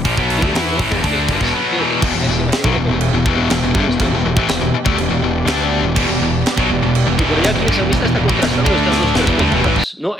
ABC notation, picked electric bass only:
X:1
M:4/4
L:1/16
Q:1/4=122
K:Em
V:1 name="Picked electric bass" clef=bass
^A,,, B,,,2 D,, E,,2 =A,,, E,,, D,,2 G,,, E,,, z4 | E,,, E,,, E,,,2 z B,,, E,,, E,,,2 E,,, E,,,2 E,,, E,,, G,,, E,,, | E,,, E,,, E,,, A,,, E,,, E,,, z D,, E,,, E,,, E,,,2 D,,3 E,,, | E,,, E,,, E,,,2 z B,,, E,,, E,,,2 E,,, E,,,2 E,,, E,,, G,,, E,,, |
E,,, E,,, E,,, A,,, E,,, E,,, D,,4 E,,,2 D,, E,,, A,,, G,,, |]